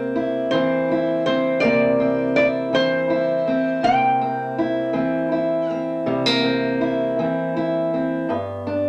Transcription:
Already playing: steel-string acoustic guitar C3 A#3 C4
0.16 steel-string acoustic guitar E4
0.51 steel-string acoustic guitar E3 C4, resonator guitar played with a steel bar C5
0.91 steel-string acoustic guitar E4
1.26 steel-string acoustic guitar C4, resonator guitar played with a steel bar C5
1.60 steel-string acoustic guitar C3 A#3, resonator guitar played with a steel bar D5
2.00 steel-string acoustic guitar C4
2.36 steel-string acoustic guitar E4, resonator guitar played with a steel bar D5
2.73 steel-string acoustic guitar E3 C4, resonator guitar played with a steel bar C5
3.10 steel-string acoustic guitar E4
3.48 steel-string acoustic guitar C4
3.83 steel-string acoustic guitar C3 A#3, resonator guitar played with a steel bar G5
4.21 steel-string acoustic guitar C4
4.58 steel-string acoustic guitar E4
4.93 steel-string acoustic guitar E3 C4
5.32 steel-string acoustic guitar E4
5.70 steel-string acoustic guitar C4, resonator guitar played with a steel bar F5
6.06 steel-string acoustic guitar C3 G3
6.26 steel-string acoustic guitar A#3
6.44 steel-string acoustic guitar C4
6.81 steel-string acoustic guitar E4
7.19 steel-string acoustic guitar E3 C4
7.56 steel-string acoustic guitar E4
7.94 steel-string acoustic guitar C4
8.29 steel-string acoustic guitar G2 B3
8.67 steel-string acoustic guitar D4

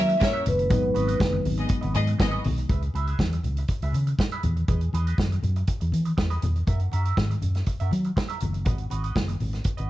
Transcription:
Already playing: fingered electric bass F#3, tine electric piano G#3 A#3 C#4 E4, vibraphone E5
0.09 muted clean electric guitar stroke, closed hi-hat
0.20 string section C#4 A#4 E5, vibraphone C#5, muted clean electric guitar stroke, kick, snare, muted conga
0.33 clean electric guitar F#4 A#4 E5
0.45 fingered electric bass F#1, vibraphone B4, muted clean electric guitar stroke, closed hi-hat, high conga, low conga
0.58 muted clean electric guitar stroke, closed hi-hat
0.70 fingered electric bass G#1, tine electric piano F#3 G#3 B3 D#4, clean electric guitar F#4 B4 D#5, kick, closed hi-hat, low conga
0.83 muted clean electric guitar stroke
0.94 fingered electric bass G#1, clean electric guitar F#4 B4 D#5, closed hi-hat, muted conga
1.08 clean electric guitar F#4 B4 D#5, closed hi-hat
1.19 fingered electric bass F#1, muted clean electric guitar stroke, kick, snare, high conga
1.33 muted clean electric guitar stroke, high conga
1.45 fingered electric bass G#1, open hi-hat, muted conga, low conga
1.57 string section B3 G#4 D#5, muted clean electric guitar stroke, closed hi-hat
1.69 muted clean electric guitar stroke, kick, closed hi-hat
1.81 fingered electric bass G#1, clean electric guitar F#4 B4 D#5, closed hi-hat
1.94 fingered electric bass G#2, string section B3 G#4 D#5, muted clean electric guitar stroke, closed hi-hat, high conga
2.07 muted clean electric guitar stroke, closed hi-hat
2.19 fingered electric bass G#1, string section B3 G#4 D#5, muted clean electric guitar stroke, kick, snare, muted conga
2.31 clean electric guitar F#4 B4 D#5
2.44 fingered electric bass B1, muted clean electric guitar stroke, open hi-hat, muted conga, high conga, low conga
2.58 muted clean electric guitar stroke, closed hi-hat
2.69 fingered electric bass C#2, clean electric guitar G#4 B4 E5, kick, closed hi-hat, muted conga, low conga
2.82 muted clean electric guitar stroke, closed hi-hat
2.94 fingered electric bass C#2, clean electric guitar G#4 B4 E5, closed hi-hat, muted conga
3.07 clean electric guitar G#4 B4 E5, closed hi-hat
3.19 fingered electric bass E2, muted clean electric guitar stroke, kick, snare, muted conga, high conga
3.32 muted clean electric guitar stroke, closed hi-hat, high conga
3.44 fingered electric bass C#2, closed hi-hat, low conga
3.57 muted clean electric guitar stroke, closed hi-hat
3.68 muted clean electric guitar stroke, kick, closed hi-hat, muted conga
3.82 fingered electric bass C#2, clean electric guitar G#4 B4 E5, closed hi-hat
3.93 fingered electric bass C#3, muted clean electric guitar stroke, closed hi-hat, high conga
4.07 muted clean electric guitar stroke, closed hi-hat
4.18 muted clean electric guitar stroke, kick, snare, muted conga
4.31 clean electric guitar G#4 B4 E5, closed hi-hat
4.43 fingered electric bass E2, muted clean electric guitar stroke, closed hi-hat, high conga, low conga
4.57 muted clean electric guitar stroke, closed hi-hat
4.68 fingered electric bass E2, clean electric guitar G#4 B4 D#5, kick, closed hi-hat, low conga
4.81 muted clean electric guitar stroke, closed hi-hat
4.93 fingered electric bass E2, clean electric guitar G#4 B4 D#5, closed hi-hat, muted conga
5.07 clean electric guitar G#4 B4 D#5, closed hi-hat
5.18 fingered electric bass F#2, kick, snare, muted conga, high conga
5.30 muted clean electric guitar stroke, closed hi-hat, high conga
5.43 fingered electric bass F#2, closed hi-hat, muted conga, low conga
5.56 muted clean electric guitar stroke, closed hi-hat
5.67 muted clean electric guitar stroke, kick, closed hi-hat, muted conga
5.81 fingered electric bass E2, muted clean electric guitar stroke, closed hi-hat
5.92 fingered electric bass E3, closed hi-hat, muted conga, high conga
6.05 muted clean electric guitar stroke, closed hi-hat
6.17 fingered electric bass E2, muted clean electric guitar stroke, kick, snare
6.30 clean electric guitar G#4 B4 D#5, closed hi-hat
6.42 fingered electric bass E2, muted clean electric guitar stroke, closed hi-hat, muted conga, high conga, low conga
6.56 muted clean electric guitar stroke, closed hi-hat
6.67 fingered electric bass F#2, clean electric guitar F#4 A#4 E5, kick, closed hi-hat, muted conga, low conga
6.80 muted clean electric guitar stroke, closed hi-hat
6.91 fingered electric bass F#2, clean electric guitar F#4 A#4 E5, closed hi-hat, muted conga
7.05 clean electric guitar F#4 A#4 E5, closed hi-hat
7.17 fingered electric bass G#2, kick, snare, high conga
7.30 muted clean electric guitar stroke, closed hi-hat, high conga
7.42 fingered electric bass F#2, closed hi-hat, muted conga, low conga
7.55 muted clean electric guitar stroke, snare, closed hi-hat
7.66 muted clean electric guitar stroke, kick, closed hi-hat
7.80 fingered electric bass F#2, clean electric guitar F#4 A#4 E5, closed hi-hat
7.91 fingered electric bass F#3, muted clean electric guitar stroke, closed hi-hat, muted conga, high conga
8.04 muted clean electric guitar stroke, closed hi-hat
8.16 muted clean electric guitar stroke, kick, snare, muted conga
8.29 clean electric guitar F#4 A#4 E5, closed hi-hat
8.40 fingered electric bass F#1, muted clean electric guitar stroke, closed hi-hat, muted conga, high conga, low conga
8.53 muted clean electric guitar stroke, closed hi-hat
8.65 fingered electric bass G#1, clean electric guitar F#4 B4 D#5, kick, closed hi-hat, low conga
8.78 muted clean electric guitar stroke, closed hi-hat
8.90 fingered electric bass G#1, clean electric guitar F#4 B4 D#5, closed hi-hat, muted conga
9.03 clean electric guitar F#4 B4 D#5, closed hi-hat
9.15 fingered electric bass F#1, muted clean electric guitar stroke, kick, snare, high conga
9.28 muted clean electric guitar stroke, closed hi-hat, high conga
9.40 fingered electric bass G#1, open hi-hat, low conga
9.53 muted clean electric guitar stroke, snare, closed hi-hat
9.64 muted clean electric guitar stroke, kick, closed hi-hat, muted conga
9.77 fingered electric bass G#1, clean electric guitar F#4 B4 D#5, closed hi-hat

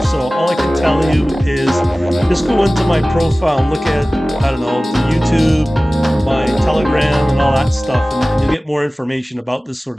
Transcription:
Already playing: ambient pad G#3 C5
0.04 clean electric guitar C#4 F4 G#4 C5, ambient pad C#4 F4, kick, tambourine
0.21 closed hi-hat, tambourine
0.31 clean electric guitar C#4 F4 G#4 C5
0.47 closed hi-hat, tambourine
0.59 wobble bass C#2, clean electric guitar C#4 F4 G#4 C5, clap, tambourine
0.75 closed hi-hat, tambourine
0.86 clean electric guitar C#4 F4 G#4 C5, snare
1.02 closed hi-hat, tambourine
1.13 kick, tambourine
1.29 closed hi-hat, tambourine
1.40 kick, snare
1.57 closed hi-hat, tambourine
1.67 wobble bass F2, clean electric guitar C#4 F4 G#4 C5, clap, tambourine
1.84 kick, closed hi-hat, tambourine
2.11 closed hi-hat, tambourine
2.22 wobble bass F1, clean electric guitar G#3 D#4 F4 G4, ambient pad G#3 D#4 F4 G4, kick, tambourine
2.39 wobble bass F1, tambourine
2.49 wobble bass G#1, clean electric guitar G#3 D#4 F4 G4
2.66 fingered electric bass A#1, closed hi-hat, tambourine
2.76 clean electric guitar G#3 D#4 F4 G4, clap, tambourine
2.93 closed hi-hat, tambourine
3.03 fingered electric bass D#1, clean electric guitar G#3 D#4 F4 G4
3.20 closed hi-hat, tambourine
3.31 kick, tambourine
3.48 tambourine
3.58 clean electric guitar G#3 D#4 F4 G4, kick
3.75 closed hi-hat, tambourine
3.86 fingered electric bass F1, clap, tambourine
4.02 kick, closed hi-hat, tambourine
4.13 wobble bass F1, clean electric guitar G#3 D#4 F4 G4, snare
4.29 closed hi-hat, tambourine
4.40 ambient pad A#3 C5, clean electric guitar C4 D#4 G#4 A#4, kick, tambourine
4.57 tambourine
4.67 clean electric guitar C4 D#4 G#4 A#4
4.84 closed hi-hat, tambourine
4.94 fingered electric bass A#1, clean electric guitar C4 D#4 G#4 A#4, clap, tambourine
5.11 closed hi-hat, tambourine
5.21 clean electric guitar C4 D#4 G#4 A#4, snare
5.38 closed hi-hat, tambourine
5.49 fingered electric bass A1, kick, tambourine
5.66 closed hi-hat, tambourine
5.76 fingered electric bass D#2, clean electric guitar C4 D#4 G#4 A#4, kick, snare
5.92 closed hi-hat, tambourine
6.04 clap, tambourine
6.19 kick, closed hi-hat, tambourine
6.30 wobble bass A#1, clean electric guitar C4 D#4 G#4 A#4
6.47 closed hi-hat, tambourine
6.57 wobble bass G#1, ambient pad G#3 G5, clean electric guitar D#4 G4 G#4 C5, kick, tambourine
6.74 wobble bass G#1, tambourine
6.85 wobble bass C2, clean electric guitar D#4 G4 G#4 C5
7.01 fingered electric bass C2, closed hi-hat, tambourine
7.12 clean electric guitar D#4 G4 G#4 C5, clap, tambourine
7.29 closed hi-hat, tambourine
7.40 fingered electric bass D#1, clean electric guitar D#4 G4 G#4 C5
7.56 closed hi-hat, tambourine
7.67 kick, tambourine
7.83 closed hi-hat, tambourine
7.94 clean electric guitar D#4 G4 G#4 C5, kick
8.10 closed hi-hat, tambourine
8.21 fingered electric bass G#1, clap, tambourine
8.38 kick, closed hi-hat, tambourine
8.48 wobble bass G#1, clean electric guitar D#4 G4 G#4 C5, snare

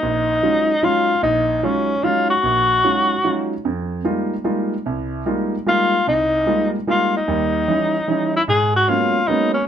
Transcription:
Already playing: tenor saxophone D#4
0.02 grand piano A#1
0.43 grand piano F#3 G#3 C#4 D#4 F4
0.83 grand piano F#3 G#3 C#4 D#4 F4, tenor saxophone F4
1.22 grand piano A#1, tenor saxophone D#4
1.63 grand piano F#3 G#3 C#4 D#4 F4, tenor saxophone C#4
2.03 grand piano F#3 G#3 C#4 D#4 F4, tenor saxophone F4
2.30 tenor saxophone F#4
2.43 grand piano A#1
2.84 grand piano F#3 G#3 C#4 D#4 F4
3.24 grand piano F#3 G#3 C#4 D#4 F4
3.65 grand piano F2
4.04 grand piano G3 G#3 A#3 D#4 F4
4.44 grand piano G3 G#3 A#3 D#4 F4
4.86 grand piano C2
5.26 grand piano G3 G#3 A#3 D#4 F4
5.66 grand piano G3 G#3 A#3 D#4 F4, tenor saxophone F4
6.07 grand piano C2, tenor saxophone D#4
6.46 grand piano G3 G#3 A#3 D#4 F4
6.87 grand piano G3 G#3 A#3 D#4 F4, tenor saxophone F4
7.17 tenor saxophone D#4
7.28 grand piano D#2 G3
7.68 grand piano E3 G3 C#4 D#4
8.08 grand piano E3 G3 C#4 D#4
8.36 tenor saxophone E4
8.48 grand piano G#2, tenor saxophone G#4
8.76 tenor saxophone F#4
8.88 grand piano F#3 G#3 A#3 B3 C#4, tenor saxophone F4
9.27 grand piano F#3 G#3 A#3 B3 C#4, tenor saxophone D#4
9.54 tenor saxophone C#4

